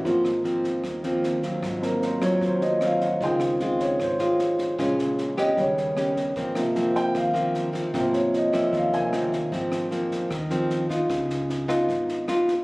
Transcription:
<<
  \new Staff \with { instrumentName = "Grand piano" } { \time 4/4 \key aes \major \tempo 4 = 152 f'8 r2. r8 | r8 bes'8 c''8 des''8 c''8 ees''8 f''8 ges''8 | g''8 r4 des''8 c''4 r4 | r4. ees''8 des''4 r4 |
r4. g''8 f''4 r4 | c''8 des''8 ees''8 fes''8 f''8 aes''8 r4 | r1 | r1 | }
  \new Staff \with { instrumentName = "Grand piano" } { \clef bass \time 4/4 \key aes \major <f bes c'>4. r4 <f bes c'>8 r4 | r8 <ges bes c'>4. r8 <f ges bes c'>8 r4 | <ees f c'>1 | <des aes>2 <des g b>4. r8 |
r8 <c f bes>4. r2 | <c f bes>8 r2 <c f bes>8 r4 | r1 | r1 | }
  \new Staff \with { instrumentName = "Nylon-string guitar" } { \time 4/4 \key aes \major << { <f bes c'>8 r8 <f bes c'>4 r8 <f bes c'>4 <ges c' f'>8~ | <ges c' f'>4. <ges c' f'>4. <ges c' f'>8 r8 | <aes c' f'>4 <aes c' f'>4. <aes c' f'>4. | <aes des' f'>4. <ces' des' g'>4. <b des' g'>4 |
<f bes c'>8 r8 <f bes c'>4. <f bes c'>4 <f bes c'>8 | <f bes c'>4. <f bes c'>4. <f bes c'>8 r8 | <f bes c'>4 <f bes c'>4 r8 <f bes c'>4 <ces' ees' f'>8~ | <ces' ees' f'>4. <ces' ees' f'>4. <ces' ees' f'>8 r8 | } \\ { aes,2 ees2 | aes,2 ees2 | des2 aes,2 | bes,2 ees2 |
aes,2 ees2 | aes,2 ees2 | aes,2 ees2 | des2 aes,2 | } >> }
  \new Staff \with { instrumentName = "Upright bass" } { \clef bass \time 4/4 \key aes \major aes,,2 ees,2 | aes,,2 ees,2 | des,2 aes,,2 | bes,,2 ees,2 |
aes,,2 ees,2 | aes,,2 ees,2 | aes,,2 ees,2 | des,2 aes,,2 | }
  \new DrumStaff \with { instrumentName = "Drums" } \drummode { \time 4/4 <bd sn>8 <ss sn>8 sn8 <bd sn>8 <bd ss sn>8 sn8 sn8 <bd sn>8 | <bd ss sn>8 sn8 sn8 <bd ss sn>8 <bd sn>8 sn8 <ss sn>8 <bd sn>8 | <bd sn>8 <ss sn>8 sn8 <bd sn>8 <bd ss sn>8 sn8 sn8 <bd sn>8 | <bd ss sn>8 sn8 sn8 <bd ss sn>8 <bd sn>8 sn8 <ss sn>8 <bd sn>8 |
<bd sn>8 <ss sn>8 sn8 <bd sn>8 <bd ss sn>8 sn8 sn8 <bd sn>8 | <bd ss sn>8 sn8 sn8 <bd ss sn>8 <bd sn>8 sn8 <ss sn>8 <bd sn>8 | <bd sn>8 <ss sn>8 sn8 <bd sn>8 <bd ss sn>8 sn8 sn8 <bd sn>8 | <bd ss sn>8 sn8 sn8 <bd ss sn>8 <bd sn>8 sn8 <ss sn>8 <bd sn>8 | }
>>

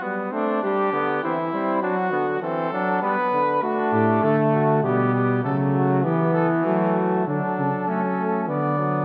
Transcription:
<<
  \new Staff \with { instrumentName = "Cornet" } { \time 3/4 \key d \mixolydian \tempo 4 = 99 r8 d'8 g'4 e'4 | fis'4 a'4 b'4 | fis'8 g'8 a'8 fis'8 g'8 g'8 | a'8 fis'8 g'8 a'8 fis'4 |
a'2 d''4 | }
  \new Staff \with { instrumentName = "Trumpet" } { \time 3/4 \key d \mixolydian b8 c'8 d'8 b8 c'8 c'8 | d'8 b8 c'8 d'8 b8 r8 | d'4 a4 b4 | a4 b4 a4 |
d'4 cis'4 b4 | }
  \new Staff \with { instrumentName = "Trombone" } { \clef bass \time 3/4 \key d \mixolydian g8 a8 g8 d8 e8 g8 | fis8 d8 e8 fis8 g8 d8 | a2 g4 | fis4 e2 |
fis4 a8 a8 b8 fis8 | }
  \new Staff \with { instrumentName = "Bass trombone" } { \clef bass \time 3/4 \key d \mixolydian r2. | r2. | r8 a,8 d4 b,4 | cis4 e4 fis4 |
d8 cis8 fis4 d4 | }
>>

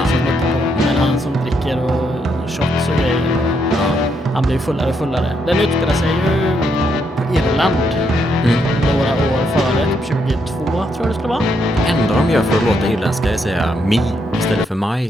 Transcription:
<<
  \new Staff \with { instrumentName = "Overdriven electric guitar" } { \clef bass \time 4/4 \key a \major \tempo 4 = 82 <e, e>4 <d d'>8 r2 <e, e>8 | <e, e>4 <d d'>8 r2 <e, e>8 | <e, e>4 <d d'>8 r8 <a, a>4 <e, e>8 <a, a>8 | <a, a>4 <g, g>8 r2 <a, a>8 |
<a, a>4 <g, g>8 r2 <a, a>8 | }
  \new Staff \with { instrumentName = "Harmonium" } { \clef bass \time 4/4 \key a \major <e, b,>1~ | <e, b,>1~ | <e, b,>1 | <e, b,>1~ |
<e, b,>1 | }
  \new Staff \with { instrumentName = "Picked electric bass" } { \clef bass \time 4/4 \key a \major e,,4 d,8 r2 e,,8 | e,,4 d,8 r2 e,,8 | e,,4 d,8 r8 a,,4 e,,8 a,,8 | a,,4 g,,8 r2 a,,8 |
a,,4 g,,8 r2 a,,8 | }
  \new DrumStaff \with { instrumentName = "Drums" } \drummode { \time 4/4 <bd tomfh>8 tomfh8 sn16 tomfh8 toml16 <bd tomfh>8 tomfh8 tomfh4 | <bd tomfh>8 tomfh8 sn16 tomfh8 toml16 <bd tomfh>8 tomfh8 tomfh4 | <bd tomfh>8 <tomfh toml>8 r16 tomfh8 toml16 <bd tomfh>8 tomfh8 tomfh8. toml16 | <bd tomfh>8 tomfh8 sn16 tomfh8 toml16 <bd tomfh>8 tomfh8 tomfh4 |
<bd tomfh>8 tomfh8 sn16 tomfh8 toml16 <bd tomfh>8 tomfh8 tomfh4 | }
>>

